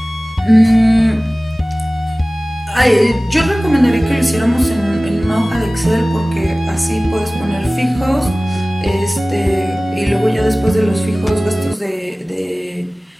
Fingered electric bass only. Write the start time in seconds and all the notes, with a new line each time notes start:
Already playing: D#2
0.38 F#2
0.67 A#1
0.98 D#2
1.59 D#2
2.80 G#2
3.10 B1
3.41 E2
4.02 E2
5.22 G#2
5.53 B1
5.83 E2
6.44 E2
7.65 B2
7.95 C#2
8.25 F#2
8.86 F#2
10.07 A#2
10.38 C#2
10.67 F#2
11.28 F#2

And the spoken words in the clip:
Mm, ay, yo recomendaría que lo hiciéramos en, en una hoja de Excel porque así puedes poner fijos este y luego ya después de los fijos gastos de, de,